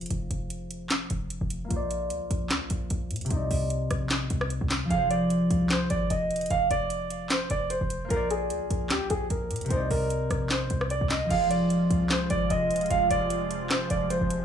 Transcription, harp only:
0, 0, Header, 1, 2, 480
1, 0, Start_track
1, 0, Tempo, 400000
1, 127, Time_signature, 4, 2, 24, 8
1, 17338, End_track
2, 0, Start_track
2, 0, Title_t, "Harp"
2, 0, Program_c, 0, 46
2, 0, Note_on_c, 0, 53, 65
2, 0, Note_on_c, 0, 65, 67
2, 0, Note_on_c, 0, 68, 61
2, 0, Note_on_c, 0, 72, 79
2, 1974, Note_on_c, 0, 58, 61
2, 1989, Note_off_c, 0, 65, 0
2, 2012, Note_off_c, 0, 68, 0
2, 2021, Note_on_c, 0, 65, 61
2, 2035, Note_off_c, 0, 72, 0
2, 2067, Note_on_c, 0, 72, 61
2, 2107, Note_off_c, 0, 53, 0
2, 2113, Note_on_c, 0, 74, 81
2, 3896, Note_on_c, 0, 48, 70
2, 3942, Note_on_c, 0, 60, 67
2, 3989, Note_on_c, 0, 63, 62
2, 4030, Note_off_c, 0, 74, 0
2, 4035, Note_on_c, 0, 74, 73
2, 4442, Note_off_c, 0, 72, 0
2, 5048, Note_off_c, 0, 65, 0
2, 5820, Note_on_c, 0, 53, 68
2, 5832, Note_off_c, 0, 58, 0
2, 5866, Note_on_c, 0, 65, 63
2, 5913, Note_on_c, 0, 68, 62
2, 5947, Note_off_c, 0, 48, 0
2, 5959, Note_on_c, 0, 72, 77
2, 6251, Note_off_c, 0, 74, 0
2, 7233, Note_off_c, 0, 63, 0
2, 7542, Note_off_c, 0, 60, 0
2, 9655, Note_on_c, 0, 58, 62
2, 9669, Note_off_c, 0, 65, 0
2, 9692, Note_off_c, 0, 68, 0
2, 9702, Note_on_c, 0, 65, 61
2, 9715, Note_off_c, 0, 72, 0
2, 9747, Note_on_c, 0, 72, 60
2, 9787, Note_off_c, 0, 53, 0
2, 9794, Note_on_c, 0, 74, 80
2, 11576, Note_on_c, 0, 48, 70
2, 11622, Note_on_c, 0, 60, 69
2, 11669, Note_on_c, 0, 63, 61
2, 11710, Note_off_c, 0, 74, 0
2, 11715, Note_on_c, 0, 74, 70
2, 12123, Note_off_c, 0, 72, 0
2, 12729, Note_off_c, 0, 65, 0
2, 13500, Note_on_c, 0, 53, 66
2, 13513, Note_off_c, 0, 58, 0
2, 13547, Note_on_c, 0, 65, 67
2, 13593, Note_on_c, 0, 68, 64
2, 13627, Note_off_c, 0, 48, 0
2, 13640, Note_on_c, 0, 72, 76
2, 13931, Note_off_c, 0, 74, 0
2, 14913, Note_off_c, 0, 63, 0
2, 15222, Note_off_c, 0, 60, 0
2, 17338, Note_off_c, 0, 53, 0
2, 17338, Note_off_c, 0, 65, 0
2, 17338, Note_off_c, 0, 68, 0
2, 17338, Note_off_c, 0, 72, 0
2, 17338, End_track
0, 0, End_of_file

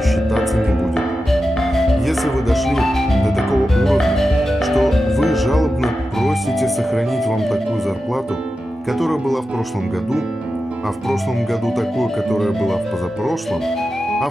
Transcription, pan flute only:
0, 0, Header, 1, 2, 480
1, 0, Start_track
1, 0, Key_signature, 0, "minor"
1, 0, Tempo, 610376
1, 32, Time_signature, 2, 2, 24, 8
1, 11214, End_track
2, 0, Start_track
2, 0, Title_t, "Pan flute"
2, 0, Program_c, 0, 75
2, 0, Note_on_c, 0, 72, 79
2, 750, Note_off_c, 0, 72, 0
2, 999, Note_on_c, 0, 74, 92
2, 1106, Note_off_c, 0, 74, 0
2, 1116, Note_on_c, 0, 76, 88
2, 1225, Note_off_c, 0, 76, 0
2, 1229, Note_on_c, 0, 77, 93
2, 1360, Note_on_c, 0, 76, 95
2, 1372, Note_off_c, 0, 77, 0
2, 1475, Note_off_c, 0, 76, 0
2, 1483, Note_on_c, 0, 74, 71
2, 1536, Note_off_c, 0, 74, 0
2, 1958, Note_on_c, 0, 76, 95
2, 2065, Note_off_c, 0, 76, 0
2, 2076, Note_on_c, 0, 79, 88
2, 2159, Note_on_c, 0, 84, 74
2, 2171, Note_off_c, 0, 79, 0
2, 2190, Note_on_c, 0, 81, 98
2, 2202, Note_off_c, 0, 84, 0
2, 2312, Note_on_c, 0, 79, 92
2, 2324, Note_off_c, 0, 81, 0
2, 2427, Note_off_c, 0, 79, 0
2, 2432, Note_on_c, 0, 76, 69
2, 2653, Note_off_c, 0, 76, 0
2, 2903, Note_on_c, 0, 71, 99
2, 3016, Note_off_c, 0, 71, 0
2, 3034, Note_on_c, 0, 74, 94
2, 3149, Note_on_c, 0, 76, 101
2, 3160, Note_off_c, 0, 74, 0
2, 3274, Note_on_c, 0, 74, 95
2, 3285, Note_off_c, 0, 76, 0
2, 3504, Note_on_c, 0, 71, 83
2, 3516, Note_off_c, 0, 74, 0
2, 3625, Note_off_c, 0, 71, 0
2, 3628, Note_on_c, 0, 74, 96
2, 3859, Note_on_c, 0, 72, 89
2, 3871, Note_off_c, 0, 74, 0
2, 4581, Note_off_c, 0, 72, 0
2, 4831, Note_on_c, 0, 79, 85
2, 5051, Note_off_c, 0, 79, 0
2, 5076, Note_on_c, 0, 76, 74
2, 5307, Note_on_c, 0, 74, 68
2, 5319, Note_off_c, 0, 76, 0
2, 5559, Note_on_c, 0, 76, 81
2, 5570, Note_off_c, 0, 74, 0
2, 5792, Note_off_c, 0, 76, 0
2, 5798, Note_on_c, 0, 74, 79
2, 5965, Note_off_c, 0, 74, 0
2, 5977, Note_on_c, 0, 76, 48
2, 6019, Note_on_c, 0, 74, 67
2, 6030, Note_off_c, 0, 76, 0
2, 6503, Note_off_c, 0, 74, 0
2, 8679, Note_on_c, 0, 79, 78
2, 8788, Note_off_c, 0, 79, 0
2, 8804, Note_on_c, 0, 76, 61
2, 8920, Note_on_c, 0, 74, 64
2, 8932, Note_off_c, 0, 76, 0
2, 9023, Note_off_c, 0, 74, 0
2, 9028, Note_on_c, 0, 76, 70
2, 9138, Note_off_c, 0, 76, 0
2, 9142, Note_on_c, 0, 74, 64
2, 9259, Note_off_c, 0, 74, 0
2, 9272, Note_on_c, 0, 74, 67
2, 9373, Note_on_c, 0, 76, 75
2, 9385, Note_off_c, 0, 74, 0
2, 9496, Note_off_c, 0, 76, 0
2, 9501, Note_on_c, 0, 74, 70
2, 9747, Note_on_c, 0, 72, 70
2, 9759, Note_off_c, 0, 74, 0
2, 9859, Note_on_c, 0, 76, 72
2, 9871, Note_off_c, 0, 72, 0
2, 9965, Note_off_c, 0, 76, 0
2, 9970, Note_on_c, 0, 74, 69
2, 10094, Note_on_c, 0, 72, 66
2, 10105, Note_off_c, 0, 74, 0
2, 10464, Note_off_c, 0, 72, 0
2, 10580, Note_on_c, 0, 74, 88
2, 10694, Note_off_c, 0, 74, 0
2, 10699, Note_on_c, 0, 76, 84
2, 10820, Note_on_c, 0, 80, 81
2, 10832, Note_off_c, 0, 76, 0
2, 10927, Note_off_c, 0, 80, 0
2, 10932, Note_on_c, 0, 80, 94
2, 11214, Note_off_c, 0, 80, 0
2, 11214, End_track
0, 0, End_of_file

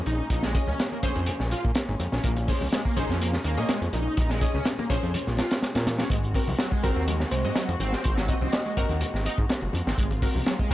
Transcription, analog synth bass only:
0, 0, Header, 1, 2, 480
1, 0, Start_track
1, 0, Key_signature, -5, "minor"
1, 0, Tempo, 483871
1, 302, Time_signature, 4, 2, 24, 8
1, 10644, End_track
2, 0, Start_track
2, 0, Title_t, "Analog synth bass"
2, 0, Program_c, 0, 38
2, 62, Note_on_c, 0, 34, 91
2, 213, Note_off_c, 0, 34, 0
2, 299, Note_on_c, 0, 34, 103
2, 587, Note_off_c, 0, 34, 0
2, 670, Note_on_c, 0, 37, 105
2, 737, Note_off_c, 0, 37, 0
2, 1023, Note_on_c, 0, 34, 82
2, 1099, Note_off_c, 0, 34, 0
2, 1151, Note_on_c, 0, 41, 105
2, 1289, Note_off_c, 0, 41, 0
2, 1389, Note_on_c, 0, 34, 99
2, 1528, Note_off_c, 0, 34, 0
2, 1635, Note_on_c, 0, 46, 92
2, 1700, Note_off_c, 0, 46, 0
2, 1869, Note_on_c, 0, 32, 105
2, 1936, Note_off_c, 0, 32, 0
2, 1981, Note_on_c, 0, 41, 94
2, 2058, Note_off_c, 0, 41, 0
2, 2107, Note_on_c, 0, 34, 98
2, 2176, Note_off_c, 0, 34, 0
2, 2221, Note_on_c, 0, 34, 103
2, 2508, Note_off_c, 0, 34, 0
2, 2590, Note_on_c, 0, 37, 106
2, 2657, Note_off_c, 0, 37, 0
2, 2946, Note_on_c, 0, 34, 85
2, 3021, Note_off_c, 0, 34, 0
2, 3067, Note_on_c, 0, 41, 104
2, 3349, Note_off_c, 0, 41, 0
2, 3416, Note_on_c, 0, 39, 108
2, 3545, Note_on_c, 0, 46, 85
2, 3559, Note_off_c, 0, 39, 0
2, 3615, Note_off_c, 0, 46, 0
2, 3785, Note_on_c, 0, 41, 96
2, 3855, Note_off_c, 0, 41, 0
2, 3900, Note_on_c, 0, 34, 95
2, 4052, Note_off_c, 0, 34, 0
2, 4142, Note_on_c, 0, 34, 103
2, 4428, Note_off_c, 0, 34, 0
2, 4506, Note_on_c, 0, 37, 107
2, 4575, Note_off_c, 0, 37, 0
2, 4861, Note_on_c, 0, 34, 84
2, 4938, Note_off_c, 0, 34, 0
2, 4990, Note_on_c, 0, 41, 102
2, 5128, Note_off_c, 0, 41, 0
2, 5231, Note_on_c, 0, 34, 101
2, 5369, Note_off_c, 0, 34, 0
2, 5708, Note_on_c, 0, 46, 92
2, 5990, Note_off_c, 0, 46, 0
2, 6052, Note_on_c, 0, 32, 105
2, 6343, Note_off_c, 0, 32, 0
2, 6426, Note_on_c, 0, 36, 106
2, 6495, Note_off_c, 0, 36, 0
2, 6784, Note_on_c, 0, 32, 85
2, 6860, Note_off_c, 0, 32, 0
2, 6906, Note_on_c, 0, 39, 106
2, 7189, Note_off_c, 0, 39, 0
2, 7256, Note_on_c, 0, 36, 109
2, 7385, Note_on_c, 0, 44, 90
2, 7399, Note_off_c, 0, 36, 0
2, 7454, Note_off_c, 0, 44, 0
2, 7623, Note_on_c, 0, 41, 90
2, 7694, Note_off_c, 0, 41, 0
2, 7734, Note_on_c, 0, 32, 92
2, 7889, Note_off_c, 0, 32, 0
2, 7990, Note_on_c, 0, 32, 105
2, 8272, Note_off_c, 0, 32, 0
2, 8343, Note_on_c, 0, 36, 106
2, 8414, Note_off_c, 0, 36, 0
2, 8700, Note_on_c, 0, 32, 81
2, 8778, Note_off_c, 0, 32, 0
2, 8823, Note_on_c, 0, 39, 106
2, 8965, Note_off_c, 0, 39, 0
2, 9066, Note_on_c, 0, 32, 97
2, 9206, Note_off_c, 0, 32, 0
2, 9307, Note_on_c, 0, 44, 90
2, 9375, Note_off_c, 0, 44, 0
2, 9544, Note_on_c, 0, 30, 105
2, 9614, Note_off_c, 0, 30, 0
2, 9659, Note_on_c, 0, 41, 96
2, 9737, Note_off_c, 0, 41, 0
2, 9788, Note_on_c, 0, 32, 101
2, 9856, Note_off_c, 0, 32, 0
2, 9899, Note_on_c, 0, 32, 101
2, 10187, Note_off_c, 0, 32, 0
2, 10269, Note_on_c, 0, 36, 107
2, 10337, Note_off_c, 0, 36, 0
2, 10644, End_track
0, 0, End_of_file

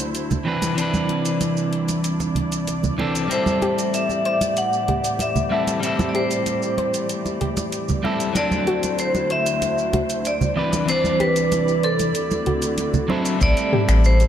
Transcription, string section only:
0, 0, Header, 1, 2, 480
1, 0, Start_track
1, 0, Tempo, 631579
1, 594, Time_signature, 4, 2, 24, 8
1, 10854, End_track
2, 0, Start_track
2, 0, Title_t, "String section"
2, 0, Program_c, 0, 48
2, 0, Note_on_c, 0, 38, 72
2, 0, Note_on_c, 0, 50, 69
2, 0, Note_on_c, 0, 64, 65
2, 0, Note_on_c, 0, 66, 65
2, 0, Note_on_c, 0, 72, 79
2, 322, Note_off_c, 0, 66, 0
2, 339, Note_off_c, 0, 50, 0
2, 340, Note_off_c, 0, 38, 0
2, 340, Note_off_c, 0, 72, 0
2, 351, Note_on_c, 0, 48, 60
2, 351, Note_on_c, 0, 62, 60
2, 351, Note_on_c, 0, 74, 67
2, 352, Note_on_c, 0, 36, 61
2, 2486, Note_off_c, 0, 64, 0
2, 2491, Note_off_c, 0, 48, 0
2, 2491, Note_off_c, 0, 62, 0
2, 2492, Note_off_c, 0, 36, 0
2, 2513, Note_on_c, 0, 60, 62
2, 2514, Note_on_c, 0, 45, 67
2, 2514, Note_on_c, 0, 67, 63
2, 2515, Note_on_c, 0, 52, 61
2, 6322, Note_off_c, 0, 74, 0
2, 6323, Note_off_c, 0, 60, 0
2, 6324, Note_off_c, 0, 45, 0
2, 6324, Note_off_c, 0, 52, 0
2, 6324, Note_off_c, 0, 67, 0
2, 6356, Note_on_c, 0, 50, 68
2, 6357, Note_on_c, 0, 38, 73
2, 6357, Note_on_c, 0, 72, 81
2, 6358, Note_on_c, 0, 64, 66
2, 6358, Note_on_c, 0, 66, 65
2, 8018, Note_off_c, 0, 50, 0
2, 8019, Note_off_c, 0, 38, 0
2, 8019, Note_off_c, 0, 64, 0
2, 8019, Note_off_c, 0, 66, 0
2, 8019, Note_off_c, 0, 72, 0
2, 8036, Note_on_c, 0, 36, 70
2, 8036, Note_on_c, 0, 48, 58
2, 8036, Note_on_c, 0, 62, 67
2, 8036, Note_on_c, 0, 74, 80
2, 8037, Note_on_c, 0, 64, 62
2, 9223, Note_off_c, 0, 36, 0
2, 9223, Note_off_c, 0, 48, 0
2, 9223, Note_off_c, 0, 62, 0
2, 9234, Note_on_c, 0, 38, 66
2, 9235, Note_on_c, 0, 50, 63
2, 9236, Note_on_c, 0, 60, 63
2, 9236, Note_on_c, 0, 66, 66
2, 10174, Note_off_c, 0, 64, 0
2, 10174, Note_off_c, 0, 74, 0
2, 10185, Note_off_c, 0, 38, 0
2, 10185, Note_off_c, 0, 50, 0
2, 10186, Note_off_c, 0, 60, 0
2, 10186, Note_off_c, 0, 66, 0
2, 10194, Note_on_c, 0, 60, 74
2, 10195, Note_on_c, 0, 57, 81
2, 10196, Note_on_c, 0, 67, 91
2, 10854, Note_off_c, 0, 57, 0
2, 10854, Note_off_c, 0, 60, 0
2, 10854, Note_off_c, 0, 67, 0
2, 10854, End_track
0, 0, End_of_file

